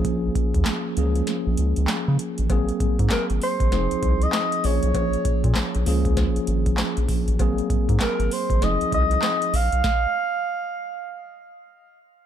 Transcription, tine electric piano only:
X:1
M:4/4
L:1/8
Q:"Swing 16ths" 1/4=98
K:Bbm
V:1 name="Tine electric piano"
[F,B,DA]3 [=E,F,B,DA]4- [E,F,B,DA] | [G,B,CA]4 [F,CEA]3 [F,B,DA]- | [F,B,DA]3 [F,B,DA]4- [F,B,DA] | [G,B,CA]4 [F,CEA]3 z |
z8 |]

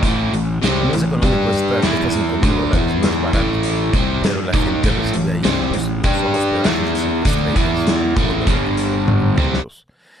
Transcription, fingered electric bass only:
X:1
M:4/4
L:1/8
Q:1/4=100
K:Am
V:1 name="Fingered electric bass" clef=bass
A,,, A,,, C,, A,,, G,,2 E,,2 | D,, E,,2 A,,,2 C,, z ^D,, | A,,, A,,, C,, A,,, G,,2 E,,2 | D,, E,,2 A,,, G,,,3 C,, |]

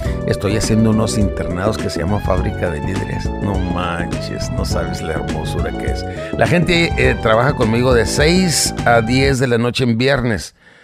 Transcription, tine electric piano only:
X:1
M:4/4
L:1/16
Q:"Swing 16ths" 1/4=103
K:Edor
V:1 name="Tine electric piano"
[FGBd]2 z [FGBd]3 z [FGBd]6 z3 | [EFAc]4- [EFAc] z [E^GAc] [EGAc]6 z3 | [E^GAc]2 z [EGABc]3 z [EGAc]6 z3 | [FGBd]4- [FGBd] z [FGBd] [EGBd]6 z3 |]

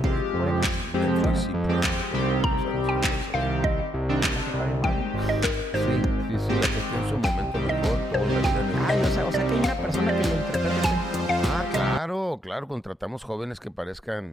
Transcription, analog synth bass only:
X:1
M:4/4
L:1/16
Q:1/4=100
K:Cm
V:1 name="Analog synth bass" clef=bass
C,,2 F,,4 F,,4 F,,4 C,,2- | C,,2 C,,4 C,,4 C,,4 C,,2- | C,,2 A,,,4 A,,,4 A,,,4 A,,,2 | z C,, C,,4 C,,4 C,, C,,3 C,,2- |
C,, F,, F,,4 F,,4 F,, F,,3 C,,2 |]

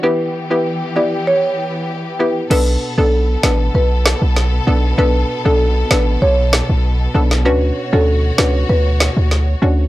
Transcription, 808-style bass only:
X:1
M:4/4
L:1/16
Q:1/4=97
K:Bm
V:1 name="808-style bass" clef=bass
z16 | B,,,2 z B,,,3 A,,,2 B,,,3 B,,,3 B,,,2 | B,,,2 z B,,,3 A,,,2 B,,,3 B,,,3 B,,,2 | D,,2 z D,,3 C,,2 D,,3 D,,3 D,,2 |]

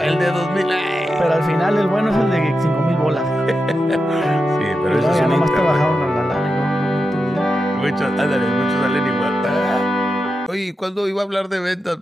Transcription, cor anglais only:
X:1
M:4/4
L:1/8
Q:1/4=114
K:Dmix
V:1 name="Cor anglais"
D4 D4 | E4 E2 E2 | D8 | D3 z D2 D2- |
D4 D4 |]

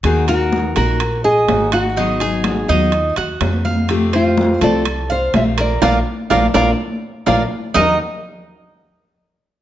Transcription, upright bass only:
X:1
M:4/4
L:1/8
Q:1/4=124
K:Ebm
V:1 name="Upright bass" clef=bass
E,,3 B,,,3 A,,,2- | A,,,3 E,,2 E,, F,,2- | F,,3 =C,,3 B,,,2 | B,,, z B,,, B,,, z2 B,,, z |
E,, z6 z |]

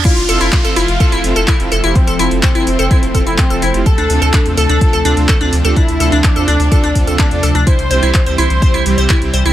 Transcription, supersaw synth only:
X:1
M:4/4
L:1/16
Q:1/4=126
K:F
V:1 name="Supersaw synth"
z2 [CEFA]2 z [CEFA] z2 [CEFA] z [CEFA] [CEFA] z [CEFA] z [CEFG] | z2 [CEFA]2 z [CEFA] z2 [CEFA] z [CEFA] [CEFA] z [CEFA] z [CEFG] | z2 [CDFA]2 z [CDFA] z2 [CDFA] z [CDFA] [CDFA] z [CDFA] z [CDFG] | z2 [CDFA]2 z [CDFA] z2 [CDFA] z [CDFA] [CDFA]2 [CDFA] z2 |
z2 [G,CEG]2 z [G,CEG] z2 [G,CEG] z [G,CEG] [G,CEG] z [G,CEG] z [G,CEG] |]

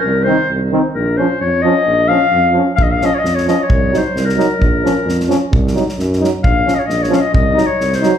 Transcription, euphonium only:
X:1
M:2/4
L:1/8
Q:"Swing 16ths" 1/4=132
K:Bbm
V:1 name="Euphonium" clef=bass
z E, z E, | z F, z F, | z F, z F, | z F, z F, |
z G, z G, | z F, z F, | z G, z G, | z F, z F, |
z G, z G, |]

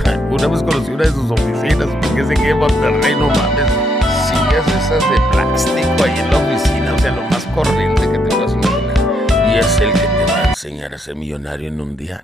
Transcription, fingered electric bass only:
X:1
M:4/4
L:1/16
Q:1/4=91
K:Bblyd
V:1 name="Fingered electric bass" clef=bass
B,,,4- B,,, z B,,, B,,3 B,,,2 D,,2 ^F,,,2 | [K:G] G,,,2 z A,,,4 z F,,,2 G,,, z G,,,2 z B,,, | C,,2 z E,,4 z D,,2 C,, z2 B,,, F,,,2 | G,,,2 z B,,,4 z G,,,2 A,,, z A,,,2 z F,,, |]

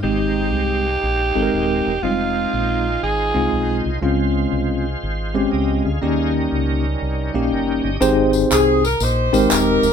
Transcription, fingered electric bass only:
X:1
M:4/4
L:1/8
Q:"Swing" 1/4=120
K:Ab
V:1 name="Fingered electric bass" clef=bass
A,,,2 C,,2 B,,, A,,, E,,, _F,,, | F,,,2 B,,,2 A,,, C,, _C,, =C,, | D,,2 C,,2 A,,,2 D,, =D,, | E,,2 D,,2 C,, B,,, _G,,, =G,,, |
A,,,2 C,,2 B,,, A,,, E,,, _F,,, |]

